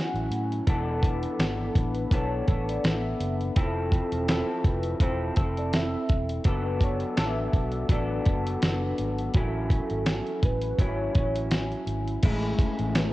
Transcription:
Already playing: F#3 C#4 E4 A4 F#5
0.14 A1, closed hi-hat
0.30 A2, closed hi-hat
0.52 closed hi-hat
0.67 E1 E3 B3 D4 A4, kick, closed hi-hat
1.03 kick, closed hi-hat
1.23 closed hi-hat
1.39 G#1, snare, closed hi-hat
1.75 A1 B4, kick, closed hi-hat
1.95 closed hi-hat
2.11 B1 E3 B3 D4 A4 C#5, kick, closed hi-hat
2.48 A1 B3 D4 A4, kick, closed hi-hat
2.69 D5, closed hi-hat
2.84 A1 E5, snare, closed hi-hat
3.20 F#1, closed hi-hat
3.41 closed hi-hat
3.56 F1 F3 C4 E4 A4, kick, closed hi-hat
3.92 kick, closed hi-hat
4.12 E1, closed hi-hat
4.28 F3 C4 E4 A4, snare, closed hi-hat
4.64 F1 B4, kick, closed hi-hat
4.83 closed hi-hat
5.00 E1 F3 C4 E4 A4 C5, kick, closed hi-hat
5.36 F1 C4 E4 A4, kick, closed hi-hat
5.57 D5, closed hi-hat
5.73 E5, snare, closed hi-hat
6.09 E1, kick, closed hi-hat
6.29 closed hi-hat
6.44 F#1 F#3 B3 D4 A4 B4, kick, closed hi-hat
6.81 C#5, kick, closed hi-hat
7.00 closed hi-hat
7.17 A1 F#3 B3 D4 A4 E5, snare, closed hi-hat
7.53 B1, kick, closed hi-hat
7.72 closed hi-hat
7.89 A1 F#3 B3 D4 A4 D5, kick, closed hi-hat
8.25 F#1, kick, closed hi-hat
8.47 closed hi-hat
8.62 F#1, snare, closed hi-hat
8.98 G#1, closed hi-hat
9.18 closed hi-hat
9.34 A1 F#3 C#4 E4 A4, kick, closed hi-hat
9.70 kick, closed hi-hat
9.90 G#1, closed hi-hat
10.06 snare, closed hi-hat
10.27 closed hi-hat
10.43 A1 B4, kick, closed hi-hat
10.61 closed hi-hat
10.78 G#1 F#3 C#4 E4 C#5, kick, closed hi-hat
11.15 A1 F#3 C#4 E4, kick, closed hi-hat
11.36 closed hi-hat
11.51 snare, closed hi-hat
11.72 closed hi-hat
11.87 G#1, closed hi-hat
12.08 closed hi-hat
12.23 A1 A2 G#3 C#4 E4, kick, closed hi-hat, crash
12.59 kick, closed hi-hat
12.79 A1, closed hi-hat
12.95 B4, snare, clap, closed hi-hat

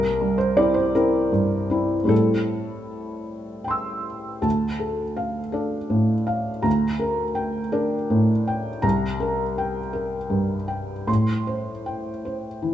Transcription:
Already playing: C2 A#4
0.21 G3
0.38 C5
0.57 C4 E4 D5
0.74 C5
0.95 C4 E4 A#4
1.32 G2
1.70 C4 E4
2.04 A2 G3 C4 E4
2.09 A4
3.64 G5 C6
3.71 E6
4.42 D2 A5
4.79 A4
5.17 F5
5.52 D4 A4
5.90 A2
6.27 F5
6.62 D2 A#5
7.00 A#4
7.35 G5
7.72 D4 A#4
8.10 A2
8.48 G5
8.82 C2 A#5
9.20 A#4
9.58 G5
9.93 A#4
10.30 G2
10.68 G5
11.07 A2 C6
11.47 C5
11.86 G5
12.25 C5
12.62 E3

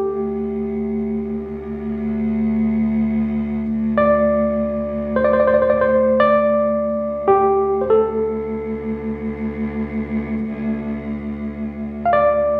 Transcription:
Already playing: G4
0.05 D2
3.98 D5
5.16 C5
5.24 D5
5.33 C5
5.40 D5
5.47 C5
5.54 D5
5.62 C5
5.70 D5
5.81 C5
6.20 D5
6.98 D2
7.28 G4
7.81 C5
7.90 A4
12.06 F5
12.13 D5

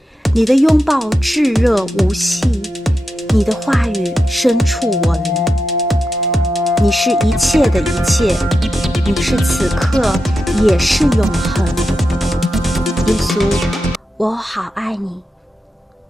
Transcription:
0.25 F3 F4, kick, closed hi-hat
0.36 closed hi-hat
0.47 closed hi-hat
0.58 closed hi-hat
0.69 kick, closed hi-hat
0.80 closed hi-hat
0.90 closed hi-hat
1.01 closed hi-hat
1.12 kick, closed hi-hat
1.23 closed hi-hat
1.34 closed hi-hat
1.45 closed hi-hat
1.56 kick, closed hi-hat
1.66 closed hi-hat
1.77 closed hi-hat
1.88 closed hi-hat
1.99 kick, closed hi-hat
2.10 closed hi-hat
2.21 closed hi-hat
2.32 closed hi-hat
2.43 kick, closed hi-hat
2.53 closed hi-hat
2.64 closed hi-hat
2.75 closed hi-hat
2.86 kick, closed hi-hat
2.97 closed hi-hat
3.08 closed hi-hat
3.19 closed hi-hat
3.29 kick, closed hi-hat
3.40 closed hi-hat
3.51 closed hi-hat
3.62 closed hi-hat
3.73 kick, closed hi-hat
3.84 closed hi-hat
3.95 closed hi-hat
4.06 closed hi-hat
4.16 kick, closed hi-hat
4.27 closed hi-hat
4.38 closed hi-hat
4.49 closed hi-hat
4.60 kick, closed hi-hat
4.71 closed hi-hat
4.82 closed hi-hat
4.92 closed hi-hat
5.03 kick, closed hi-hat
5.14 closed hi-hat
5.25 closed hi-hat
5.36 closed hi-hat
5.47 kick, closed hi-hat
5.58 closed hi-hat
5.69 closed hi-hat
5.79 closed hi-hat
5.90 kick, closed hi-hat
6.01 closed hi-hat
6.12 closed hi-hat
6.23 closed hi-hat
6.34 kick, closed hi-hat
6.45 closed hi-hat
6.56 closed hi-hat
6.66 closed hi-hat
6.77 kick, closed hi-hat
6.88 closed hi-hat
6.99 closed hi-hat
7.10 closed hi-hat
7.21 F3 C4, kick, closed hi-hat
7.32 F1 A3, closed hi-hat
7.43 F1, open hi-hat
7.53 F1 F3, closed hi-hat
7.64 F4, kick, closed hi-hat
7.75 F1 F3, closed hi-hat
7.86 F1 F4, open hi-hat
7.97 F1, closed hi-hat
8.08 F3, kick, closed hi-hat
8.19 F1, closed hi-hat
8.29 F1, open hi-hat
8.40 F#1, closed hi-hat
8.51 F3, kick, closed hi-hat
8.62 F1 A3, closed hi-hat
8.73 F1, open hi-hat
8.84 F1 F3, closed hi-hat
8.95 F4, kick, closed hi-hat
9.06 F1 F3, closed hi-hat
9.16 F1 F4, open hi-hat
9.27 F1, closed hi-hat
9.38 F3, kick, closed hi-hat
9.49 F1, closed hi-hat
9.60 F1, open hi-hat
9.71 F1, closed hi-hat
9.82 F3, kick, closed hi-hat
9.93 F1 A3, closed hi-hat
10.03 F1, open hi-hat
10.14 F#1 F3, closed hi-hat
10.25 F4, kick, closed hi-hat
10.36 F1 F3, closed hi-hat
10.47 F1 F4, open hi-hat
10.58 F1, closed hi-hat
10.69 F3, kick, closed hi-hat
10.79 F1, closed hi-hat
10.90 F1, open hi-hat
11.01 F1, closed hi-hat
11.12 F3, kick, closed hi-hat
11.23 F1 A3, closed hi-hat
11.34 F1, open hi-hat
11.45 F1 F3, closed hi-hat
11.56 F4, kick, closed hi-hat
11.66 F1 F3, closed hi-hat
11.77 F1 F4, open hi-hat
11.88 F#1, closed hi-hat
11.99 F3, kick, closed hi-hat
12.10 F1, closed hi-hat
12.21 F1, open hi-hat
12.32 F1, closed hi-hat
12.43 F3, closed hi-hat
12.53 F1 A3, closed hi-hat
12.64 F1, open hi-hat
12.75 F1 F3, closed hi-hat
12.86 F4, closed hi-hat
12.97 F1 F3, closed hi-hat
13.08 F1 F4, open hi-hat
13.19 F1, closed hi-hat
13.29 F3, snare, closed hi-hat
13.40 F1, snare, closed hi-hat
13.51 F1 F3, open hi-hat
13.62 F1, snare, closed hi-hat
13.73 F4, snare, closed hi-hat
13.84 F1 F3, closed hi-hat

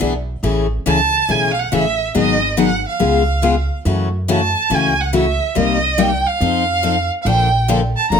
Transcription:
0.00 B1 E3 B3 D4 G#4
0.43 A1 C#3 E3 A3 C#4 G#4
0.86 C#2 C#3 E3 A3 C#4 G#4 A5
1.29 B1 C#3 E3 A3 C#4 G#4 G#5
1.53 F5
1.59 F#5
1.72 A1 C#3 E3 A3 C#4 G#4 E5
2.15 G#1 D#3 F#3 B3 D#4 G#4 D#5
2.57 D#3 F#3 B3 D#4 G#4 F#5
2.89 F5
2.99 C#2 C#3 G#3 B3 F4 G#4
3.42 C#3 G#3 B3 F4 G#4
3.85 F#2 C#3 E3 A3 C#4 F#4
4.28 C#3 E3 A3 C#4 F#4 A5
4.70 C#2 C#3 E3 A3 C#4 F#4
4.75 G#5
5.01 F#5
5.13 C#3 E3 A3 C#4 F#4 E5
5.55 C2 C3 G3 A#3 D#4 G4 D#5
5.98 C3 G3 A#3 D#4 G4 G5
6.27 F5
6.40 F2 F3 C4 D#4 A4
6.83 F3 C4 D#4 A4
7.22 A#1 D3 F3 F5
7.26 A#3 D4 A4 G5
7.68 D3 F3 A#3 D4 A4
7.96 A5
8.10 F1 D3 F3 A#3 D4 A4 A#5

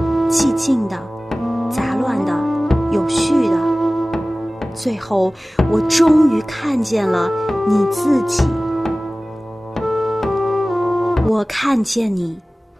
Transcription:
Already playing: A2 E4
0.40 frame drum
1.32 A#3, frame drum
1.75 C4, frame drum
2.21 D4
2.68 E4, frame drum
3.18 frame drum
4.14 frame drum
4.62 frame drum
5.59 A2 E4, frame drum
6.07 frame drum
7.05 A4
7.49 G4, frame drum
7.96 F4
8.39 E4, frame drum
8.85 frame drum
9.76 A4, frame drum
10.23 G4, frame drum
10.70 F4
11.17 C4, frame drum

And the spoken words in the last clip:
寂静的、杂乱的、有序的，最后我终于看见了你自己。我看见你，